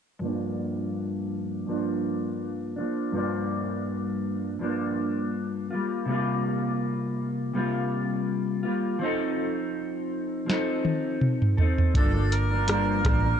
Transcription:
0.19 clean electric guitar G2 F3
0.23 clean electric guitar A#3 D4
1.67 clean electric guitar G2 F3 A#3
1.71 clean electric guitar D4
2.76 clean electric guitar A#3 D4
2.80 clean electric guitar F3
3.12 clean electric guitar G2 F3 A#3
3.18 clean electric guitar D4
4.59 clean electric guitar G2 F3 A#3 D4
5.70 clean electric guitar G3 A#3 F4
6.05 clean electric guitar C3 G3 A#3
6.12 clean electric guitar F4
7.53 clean electric guitar C3 G3 A#3 F4
8.63 clean electric guitar G3 A#3 F4
8.99 clean electric guitar F3 C4
9.03 clean electric guitar D#4 A4
10.46 clean electric guitar F3 C4 D#4, snare
10.51 clean electric guitar A4
10.85 high tom
11.21 mid tom
11.42 mid tom
11.57 clean electric guitar D#4 A4, floor tom
11.62 clean electric guitar C4
11.78 floor tom
11.94 fingered electric bass G1, clean electric guitar G2 F3 A#3 D4, melodica A4, kick, closed hi-hat
12.14 clean electric guitar F3 A#3 D4
12.32 melodica A#4, closed hi-hat
12.51 clean electric guitar A#3 D4
12.56 clean electric guitar F3
12.67 clean electric guitar G2 F3 A#3 D4, cross-stick, closed hi-hat
13.04 fingered electric bass A1, clean electric guitar G2 F3 A#3, kick, cross-stick, closed hi-hat
13.08 clean electric guitar D4
13.24 clean electric guitar A#3 D4
13.28 clean electric guitar F3

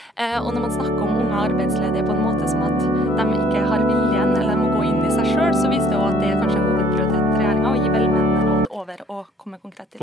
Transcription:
0.33 bass trombone D2, trombone F#3, french horn B3, flugelhorn A4, trumpet D5
0.68 french horn A3
1.03 french horn A3, flugelhorn F#4
1.37 french horn B3
1.71 french horn A3, trumpet D5
2.04 french horn A3
2.39 trombone E3, french horn B3, flugelhorn F#4
2.72 trombone F#3
3.06 trombone G3, french horn A3, flugelhorn B4, trumpet E5
3.40 french horn B3
3.74 trombone A3, trumpet E5
4.08 trombone G3
4.41 trombone F#3, french horn B3, flugelhorn A4, trumpet E5
4.75 trombone E3
5.09 trombone A3, flugelhorn G4
5.42 trombone G3
5.75 bass trombone D2, trombone F#3, french horn A3, flugelhorn F#4
6.10 french horn G3
6.43 french horn F#3, trombone A3, flugelhorn B4, trumpet D5
6.77 flugelhorn A4
7.10 trombone A3, flugelhorn F#4, trumpet D5
7.77 trombone F#3, french horn A3, flugelhorn F#4
8.12 flugelhorn A4
8.44 flugelhorn A4

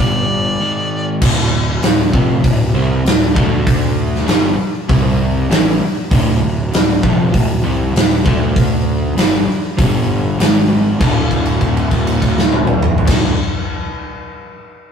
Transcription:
0.00 picked electric bass G1, overdriven electric guitar G2 D3 G3, harmonica D5
0.61 overdriven electric guitar G#2 D#3 G#3
1.21 picked electric bass D1, overdriven electric guitar D2 A2 D3, kick, crash
1.52 picked electric bass D1, overdriven electric guitar D2 A2
1.81 picked electric bass D1, overdriven electric guitar D2 A2, snare, open hi-hat
2.13 picked electric bass F1, overdriven electric guitar F2 C3 F3, kick
2.44 picked electric bass D1, overdriven electric guitar D2 A2, kick, open hi-hat
2.74 picked electric bass C2, overdriven electric guitar C3 G3 C4
3.05 picked electric bass D1, overdriven electric guitar D2 A2, snare, open hi-hat
3.34 picked electric bass D2, overdriven electric guitar D3 A3 D4, kick
3.67 kick, open hi-hat
4.15 snare
4.26 picked electric bass G1, overdriven electric guitar G2 D3 G3, snare, open hi-hat
4.58 muted overdriven electric guitar stroke, muted picked electric bass stroke
4.88 picked electric bass C2, overdriven electric guitar C3 G3 C4, kick, open hi-hat
5.50 picked electric bass A1, overdriven electric guitar A2 E3 A3, snare, open hi-hat
5.81 muted picked electric bass stroke, muted overdriven electric guitar stroke
6.11 picked electric bass D1, overdriven electric guitar D2 A2 D3, kick, open hi-hat
6.42 picked electric bass D1, overdriven electric guitar D2 A2
6.72 picked electric bass D1, overdriven electric guitar D2 A2, snare, open hi-hat
7.03 picked electric bass F1, overdriven electric guitar F2 C3 F3, kick
7.32 picked electric bass D1, overdriven electric guitar D2 A2, kick, open hi-hat
7.63 picked electric bass C2, overdriven electric guitar C3 G3 C4
7.94 picked electric bass D1, overdriven electric guitar D2 A2, snare, open hi-hat
8.25 picked electric bass D2, overdriven electric guitar D3 A3 D4, kick
8.56 kick, open hi-hat
9.15 picked electric bass G1, overdriven electric guitar G2 D3 G3, open hi-hat
9.19 snare
9.47 muted overdriven electric guitar stroke, muted picked electric bass stroke
9.78 picked electric bass G1, overdriven electric guitar G2 D3 G3, kick, open hi-hat
10.38 picked electric bass G#1, overdriven electric guitar G#2 D#3 G#3, snare, open hi-hat
10.99 picked electric bass D1, overdriven electric guitar D2 A2, kick, crash
11.03 overdriven electric guitar D3
11.31 kick, crash
11.46 crash
11.61 kick, crash
11.77 crash
11.91 kick, crash
12.07 crash
12.22 kick, crash
12.38 snare
12.52 high tom
12.67 mid tom
12.82 mid tom
12.98 floor tom
13.06 picked electric bass D1, overdriven electric guitar D2 A2 D3, kick, snare, crash

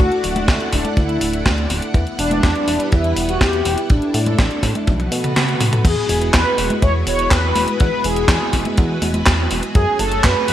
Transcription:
Already playing: string machine A3 D4 E4 D5 F#5, analog polysynth F#4
0.00 analog synth bass D2
0.12 closed hi-hat
0.24 analog synth bass D1, open hi-hat
0.36 closed hi-hat, high conga
0.48 analog synth bass D2, kick, snare, closed hi-hat
0.60 closed hi-hat
0.72 analog synth bass D1, analog polysynth D4, kick, snare, open hi-hat
0.85 closed hi-hat, high conga
0.97 analog synth bass D2, analog polysynth E4, kick, closed hi-hat
1.09 closed hi-hat
1.21 analog synth bass D1, open hi-hat
1.33 closed hi-hat
1.46 analog synth bass D2, kick, snare, closed hi-hat
1.58 closed hi-hat
1.70 analog synth bass D1, open hi-hat
1.82 closed hi-hat
1.94 analog synth bass E2, string machine G3 B3 E4 B4, kick, closed hi-hat
2.07 closed hi-hat
2.19 analog synth bass E1, analog polysynth D4, open hi-hat
2.31 closed hi-hat, high conga
2.43 analog synth bass E2, kick, snare, closed hi-hat
2.56 closed hi-hat
2.68 analog synth bass E1, open hi-hat
2.80 closed hi-hat
2.92 analog synth bass E2, analog polysynth E4, kick, closed hi-hat
3.04 closed hi-hat
3.16 analog synth bass E1, open hi-hat
3.29 analog polysynth F#4, closed hi-hat
3.41 analog synth bass E2, analog polysynth G4, kick, snare, closed hi-hat
3.53 closed hi-hat
3.65 analog synth bass E1, open hi-hat
3.78 closed hi-hat
3.90 analog synth bass A1, string machine D4 A4, analog polysynth D4, kick, closed hi-hat
4.02 closed hi-hat
4.14 analog synth bass A2, open hi-hat
4.26 closed hi-hat, high conga
4.39 analog synth bass A1, kick, snare, closed hi-hat
4.51 closed hi-hat
4.63 analog synth bass A2, kick, snare, open hi-hat
4.75 closed hi-hat, high conga
4.87 analog synth bass B1, string machine A3 B3 F#4 B4, kick, closed hi-hat, high tom
5.00 closed hi-hat, high tom
5.12 analog synth bass B2, open hi-hat
5.24 closed hi-hat, mid tom
5.36 snare, closed hi-hat, mid tom
5.48 closed hi-hat
5.60 mid tom, open hi-hat
5.73 closed hi-hat, mid tom
5.85 analog synth bass E2, string machine G#3 B3 E4 F#4 B4, analog polysynth G#4, kick, closed hi-hat, crash
6.09 analog synth bass E1, open hi-hat
6.22 closed hi-hat
6.34 analog synth bass E2, analog polysynth B4, kick, snare, clap, closed hi-hat
6.58 analog synth bass E1, open hi-hat
6.70 closed hi-hat, high conga
6.82 analog synth bass E2, analog polysynth C#5, kick, closed hi-hat
7.07 analog synth bass E1, analog polysynth C#5, open hi-hat
7.19 closed hi-hat
7.31 analog synth bass E2, analog polysynth B4, kick, snare, clap, closed hi-hat
7.55 analog synth bass E1, open hi-hat, high conga
7.68 closed hi-hat
7.80 analog synth bass E2, analog polysynth B4, kick, closed hi-hat
8.04 analog synth bass E1, analog polysynth G#4, open hi-hat
8.16 closed hi-hat
8.28 analog synth bass E2, kick, snare, clap, closed hi-hat
8.53 analog synth bass E1, kick, snare, open hi-hat
8.65 closed hi-hat, high conga
8.77 analog synth bass E2, kick, closed hi-hat
9.02 analog synth bass E1, open hi-hat, high conga
9.14 closed hi-hat, high conga
9.26 analog synth bass E2, kick, snare, clap, closed hi-hat
9.50 analog synth bass E1, open hi-hat
9.63 closed hi-hat
9.75 analog synth bass F#2, string machine A3 C#4 G#4 C#5, analog polysynth G#4, kick, closed hi-hat
9.99 analog synth bass F#1, analog polysynth A4, open hi-hat
10.12 closed hi-hat
10.24 analog synth bass F#2, analog polysynth B4, kick, snare, clap, closed hi-hat
10.48 analog synth bass F#1, open hi-hat

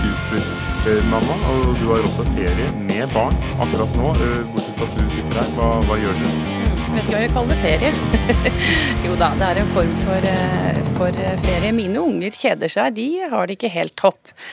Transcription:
Already playing: distorted electric guitar F3 A3 C4 F4 A4, lead electric guitar F5
0.16 picked electric bass F1, distorted electric guitar F3 A3 C4 F4 A4, open hi-hat
0.37 picked electric bass F1, distorted electric guitar F3 A3 C4 F4 A4, snare, open hi-hat
0.57 picked electric bass F1, distorted electric guitar F3 A3 C4 F4 A4, open hi-hat
0.69 kick
0.78 picked electric bass F1, distorted electric guitar F3 A3 C4 F4 A4, kick, open hi-hat
0.99 picked electric bass F2, distorted electric guitar F3 A3 C4 F4 A4, kick, open hi-hat
1.21 picked electric bass D#2, distorted electric guitar F3 A3 C4 F4 A4, snare, open hi-hat
1.42 picked electric bass F1, distorted electric guitar F3 A3 C4 F4 A4, kick, open hi-hat
1.63 picked electric bass F1, distorted electric guitar F2 C3, kick, crash
1.74 picked electric bass F1, distorted electric guitar F2 C3
1.84 picked electric bass F1, distorted electric guitar F2 C3, crash
1.95 picked electric bass D#2, distorted electric guitar D#3 A#3
2.05 picked electric bass F1, distorted electric guitar F2 C3, snare, crash
2.26 picked electric bass F1, distorted electric guitar F2 C3, kick, crash
2.36 picked electric bass F1, distorted electric guitar F2 C3
2.47 picked electric bass F2, distorted electric guitar F3 C4, kick, crash
2.57 picked electric bass F1, distorted electric guitar F2 C3
2.68 crash
2.89 snare, crash
3.09 picked electric bass G#1, distorted electric guitar G#2 D#3, crash
3.20 picked electric bass F1, distorted electric guitar F2 C3
3.31 picked electric bass F1, distorted electric guitar F2 C3, kick, crash
3.41 picked electric bass F1, distorted electric guitar F2 C3
3.52 picked electric bass F1, distorted electric guitar F2 C3, crash
3.62 picked electric bass D#2, distorted electric guitar D#3 A#3
3.73 picked electric bass F1, distorted electric guitar F2 C3, snare, crash
3.94 picked electric bass F1, distorted electric guitar F2 C3, kick, crash
4.04 picked electric bass F1, distorted electric guitar F2 C3
4.14 picked electric bass F2, distorted electric guitar F3 C4, kick, crash
4.25 picked electric bass F1, distorted electric guitar F2 C3
4.36 crash
4.57 snare, crash
4.77 picked electric bass G#1, distorted electric guitar G#2 D#3, crash
4.88 picked electric bass F1, distorted electric guitar F2 C3, snare
4.99 picked electric bass D#2, distorted electric guitar D#3 A#3, kick, crash
5.09 picked electric bass D#2, distorted electric guitar D#3 A#3
5.20 picked electric bass D#2, distorted electric guitar D#3 A#3, crash
5.31 picked electric bass C2, distorted electric guitar C3 G3
5.41 picked electric bass D#2, distorted electric guitar D#3 A#3, snare, crash
5.61 picked electric bass D#2, distorted electric guitar D#3 A#3, kick, crash
5.72 picked electric bass D#2, distorted electric guitar D#3 A#3
5.81 picked electric bass G2, distorted electric guitar G3 D4 G4, kick, crash
6.03 picked electric bass F2, distorted electric guitar F3 C4, crash
6.14 picked electric bass D#2, distorted electric guitar D#3 A#3 D#4
6.24 snare, crash
6.44 picked electric bass G2, distorted electric guitar G3 D4 G4, crash
6.66 picked electric bass D#2, distorted electric guitar D#3 A#3, kick, crash
6.76 picked electric bass D#2, distorted electric guitar D#3 A#3
6.87 picked electric bass D#2, distorted electric guitar D#3 A#3, crash
6.97 picked electric bass C2, distorted electric guitar C3 G3
7.07 picked electric bass D#2, distorted electric guitar D#3 A#3, snare, crash
7.29 picked electric bass D#2, distorted electric guitar D#3 A#3, kick, crash
7.40 picked electric bass D#2, distorted electric guitar D#3 A#3
7.49 picked electric bass G2, distorted electric guitar G3 D4 G4, kick, crash
7.70 picked electric bass F2, distorted electric guitar F3 C4, kick, crash
7.81 picked electric bass D#2, distorted electric guitar D#3 A#3 D#4
7.93 snare
8.03 mid tom
8.12 picked electric bass G2, distorted electric guitar G3 D4 G4, kick
8.23 floor tom
8.32 picked electric bass F1, distorted electric guitar F3 A3 C4 F4, kick, crash
8.54 kick, crash
8.65 crash
8.75 kick, crash
8.86 crash
8.97 kick, crash
9.07 crash
9.18 kick, crash
9.28 crash
9.39 kick, crash
9.50 crash
9.60 kick, crash
9.70 crash
9.81 kick, crash
9.91 crash
10.02 kick, crash
10.12 crash
10.23 snare
10.34 snare
10.44 high tom
10.54 high tom
10.65 high tom
10.75 mid tom
10.86 mid tom
10.96 mid tom
11.07 mid tom
11.17 mid tom
11.27 floor tom
11.37 floor tom
11.43 picked electric bass F1, distorted electric guitar F3 A3 C4 F4, kick, snare, crash

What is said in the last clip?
Antisupermamma, og du har også ferie med barn akkurat nå. Eh, bortsett fra at du sitter her, hva, hva gjør dere? Mm, jeg vet ikke hva jeg vil kalle det ferie. jo da, det er en form for, eh, for, eh, ferie. Mine unger kjeder seg, de har det ikke helt topp.